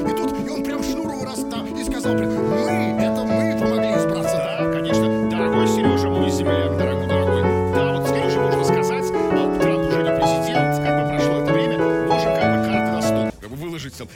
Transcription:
<<
  \new Staff \with { instrumentName = "Grand piano" } { \time 6/8 \key a \major \tempo 4. = 63 a'4. r4. | <e' b'>8 <fis' a'>16 <b' d''>16 <d'' fis''>8 <cis'' e''>8 <cis'' e''>8 <a' cis''>16 <cis'' e''>16 | <b' d''>8 <cis'' e''>8 <b' d''>8 <a' cis''>8. <gis' b'>16 <fis' a'>8 | <cis' gis'>8 <d' fis'>8 <b' d''>8 <a' cis''>8 <a' cis''>16 <gis' b'>16 <fis' a'>8 |
<gis' b'>8 <a' cis''>16 <fis' a'>16 <gis' b'>16 <eis' gis'>16 <fis' a'>8. <e' gis'>16 <d' fis'>8 | <gis' cis''>8 <gis' b'>16 <cis'' e''>16 <e'' gis''>8 <d'' fis''>8 <d'' fis''>8 <b' d''>8 | <a' cis''>8 <gis' b'>8 <e'' gis''>16 <cis'' e''>16 <d'' fis''>8 <d'' fis''>8 <cis'' e''>8 | }
  \new Staff \with { instrumentName = "Grand piano" } { \clef bass \time 6/8 \key a \major a16 cis'16 a16 cis'16 e'16 cis'16 a16 a16 cis'16 a16 e'16 cis'16 | a,8 a8 a,8 a8 a,8 a8 | e8 e'8 e8 a,8 a8 a,8 | fis,8 fis8 fis,8 fis8 fis,8 fis8 |
cis8 cis'8 cis8 fis8 fis'8 fis8 | e8 e'8 e8 d8 d'8 d8 | e8 e'8 e8 a,8 a8 a,8 | }
>>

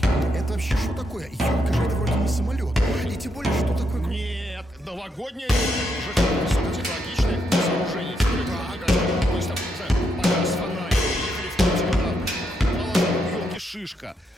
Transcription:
\new DrumStaff \with { instrumentName = "Drums" } \drummode { \time 4/4 \tempo 4 = 88 <bd tomfh>4 bd4 tomfh8 toml8 tomfh4 | bd4 tomfh4 r4 r4 | <cymc bd>4 <bd rb sn>8 bd8 rb8 bd8 <rb sn>4 | <bd rb>4 <bd rb sn>16 sn16 bd8 rb8 bd8 <rb sn>4 |
<cymc bd>4 <bd rb sn>8 bd8 rb8 bd8 <rb sn>4 | }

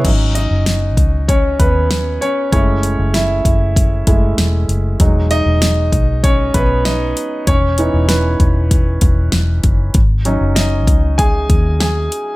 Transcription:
<<
  \new Staff \with { instrumentName = "Grand piano" } { \time 4/4 \key gis \phrygian \tempo 4 = 97 r8 <dis' dis''>4. <cis' cis''>8 <b b'>4 <cis' cis''>8 | <cis' cis''>4 <e' e''>2 r4 | r8 <dis' dis''>4. <cis' cis''>8 <b b'>8 <dis' dis''>4 | <cis' cis''>4 <b b'>4. r4. |
r4 <dis' dis''>4 <gis' gis''>4 <gis' gis''>4 | }
  \new Staff \with { instrumentName = "Grand piano" } { \time 4/4 \key gis \phrygian <fis cis' dis'>4. r2 r8 | <gis a e'>2~ <gis a e'>8 <gis a e'>8 r4 | <fis gis dis'>4. r2 r8 | r8 <e b dis'>4. r2 |
r8 <fis cis' dis'>8 r2. | }
  \new Staff \with { instrumentName = "Fingered electric bass" } { \clef bass \time 4/4 \key gis \phrygian gis,,8. fis,,8. cis,4 dis,4 r8 | fis,,8. fis,,8. fis,,4 fis,,8 e,,8 fis,,8 | e,,8. e,,8. b,,4 b,,4 r8 | e,,8. e,,8. e,,4 e,,8 e,,8 fis,,8 |
gis,,8. fis,,8. cis,4 dis,4 r8 | }
  \new DrumStaff \with { instrumentName = "Drums" } \drummode { \time 4/4 <cymc hh bd>8 hh8 <hh sn>8 <hh bd>8 <hh bd>8 <hh bd>8 <hh sn>8 hh8 | <hh bd>8 hh8 <hh sn>8 <hh bd>8 <hh bd>8 <hh bd>8 <hh sn>8 hh8 | <hh bd>8 hh8 <hh sn>8 <hh bd>8 <hh bd>8 <hh bd>8 <hh sn>8 hh8 | <hh bd>8 hh8 <hh sn>8 <hh bd>8 <hh bd>8 <hh bd>8 <hh sn>8 <hh bd>8 |
<hh bd>8 hh8 <hh sn>8 <hh bd>8 <hh bd>8 <hh bd>8 <hh sn>8 hh8 | }
>>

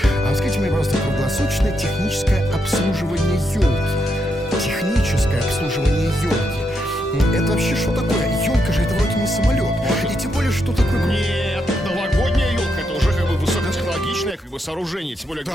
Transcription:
<<
  \new Staff \with { instrumentName = "String section" } { \time 4/4 \key a \mixolydian \tempo 4 = 67 << { g''1 | <g'' e'''>1 | <a'' cis'''>1 | <f'' c'''>1 | } \\ { b'1~ | b'1~ | b'1 | g'1 | } >> }
  \new Staff \with { instrumentName = "Lead electric guitar" } { \time 4/4 \key a \mixolydian b'4 cis''4 b'8. a'16 b'8 g'8 | b'4 cis''4 b'8. a'16 b'8 g'8 | b'4 e''8 d''8 e''4. a'8 | c''4 d''4 c''8. b'16 c''8 g'8 | }
  \new Staff \with { instrumentName = "Grand piano" } { \time 4/4 \key a \mixolydian <g d' b'>4 <g d' e'>8 <g d' e'>8 <g d' g'>4 <g d' e'>4 | <g e' b'>4 <g e' g'>8 <g e' a'>8 <g e' fis' g'>4 <g e' b'>4 | <a cis' b'>4 <a cis' cis''>8 <cis a b'>8 <a cis' b'>4 <a cis' b'>4 | <g f' c''>4 <g f' c''>8 <g f' d''>8 <g f' c''>4 <g f' c''>4 | }
  \new Staff \with { instrumentName = "Grand piano" } { \clef bass \time 4/4 \key a \mixolydian <g, d>4. r2 r8 | g,4. r2 r8 | <a, e>4. r2 r8 | c4. r2 r8 | }
  \new Staff \with { instrumentName = "Nylon-string guitar" } { \time 4/4 \key a \mixolydian <g, g'>16 d'16 b16 g'16 g16 d'16 b16 g'16 g'16 d'16 b16 g'16 g16 d'16 b16 g'16 | <g g'>16 e'16 b16 g'16 b16 e'16 b16 g'16 <g g'>16 e'16 b16 g'8 e'16 b16 g'16 | <a, e'>16 cis'16 b16 e'16 e8 b16 e'16 <a, e'>16 cis'16 b16 e'16 e16 cis'16 b16 e'16 | <f g'>16 c'16 g16 g'16 g16 c'16 g16 g'16 <f g'>16 c'16 g16 g'16 g16 c'16 g16 g'16 | }
  \new Staff \with { instrumentName = "Fingered electric bass" } { \clef bass \time 4/4 \key a \mixolydian g,,8. g,,8. g,,4 g,,4 fis,,8 | g,,4~ g,,16 r16 fis,,8. r16 g,,4. | a,,8. a,,8. a,,4 a,,4 fis,,8 | f,,4~ f,,16 r16 e,,8. r16 f,,4. | }
  \new DrumStaff \with { instrumentName = "Drums" } \drummode { \time 4/4 <hh bd>8 hh8 <hh sn>8 hh16 bd16 hh8 <hh bd>8 <hh sn>8 hh8 | <hh bd>8 hh8 <hh sn>8 <hh bd>16 bd16 hh8 <hh bd>8 <hh sn>8 hh8 | <hh bd>8 hh8 <hh sn>8 <hh bd>16 bd16 <hh bd>8 <hh bd>8 <hh sn>8 hh8 | <hh bd>8 hh8 <hh sn>8 <hh bd>16 bd16 hh8 <hh bd>8 <hh sn>8 hh8 | }
>>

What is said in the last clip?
А вот скажите мне, пожалуйста, круглосуточное техническое обслуживание елки. Техническое обслуживание елки. Это вообще что такое? Елка же это вроде не самолет. Вот. И тем более, что такое... Нет, новогодняя елка это уже как бы высокотехнологичное как бы сооружение, тем более Так.